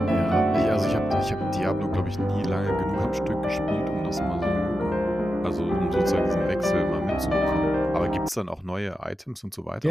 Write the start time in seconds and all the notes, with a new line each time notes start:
Already playing: F#1 D3 A3 C4 D4 A4 D5
0.08 D3 A3 C4 E4 E5
0.32 D3 A3 C4 F#4 D5 F#5
0.54 D3 A3 C4 E4 E5
0.83 D3 A3 C4 D4 D5
1.10 G1 G4 D#5 G5
1.41 D#3 G3 C4
1.66 D#3 G3 C4
1.92 G1
2.18 D3 G3 B3
2.43 D3 G3 B3
2.66 C2 A#4
2.81 D#3
2.94 G3 C5
3.08 C4
3.21 D#3
3.33 G3
3.44 D5
3.59 D#3
3.68 G3 D#5
3.81 C4
3.93 D#3
4.06 G3
4.17 C2 F5
4.34 F3
4.42 G#3 D5
4.56 D4
4.68 F3
4.80 G#3 A#4
4.92 C5
5.07 F3
5.19 G#3
5.32 D4
5.47 F3
5.58 G#3
5.69 B1 G4
5.83 F3
5.94 G3 B4
6.05 D4 C5
6.17 F3 D#5
6.30 G3 D5
6.41 C5
6.54 F3
6.63 G3 D5
6.76 D4
6.89 F3
7.00 G3
7.09 C2 D#5
7.23 D#3
7.31 G3 D5
7.42 D#4 D#5
7.52 D#3 D5
7.63 G3 A#4
7.74 C5
7.88 D#3
8.00 G3
8.09 D#4
8.23 D#3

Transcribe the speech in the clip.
ja, ich, also ich habe ich hab Diablo, glaube ich, nie lange genug am Stück gespielt, um das mal so, ähm, also um sozusagen diesen Wechsel mal mitzubekommen. Aber gibt's dann auch neue Items und so weiter?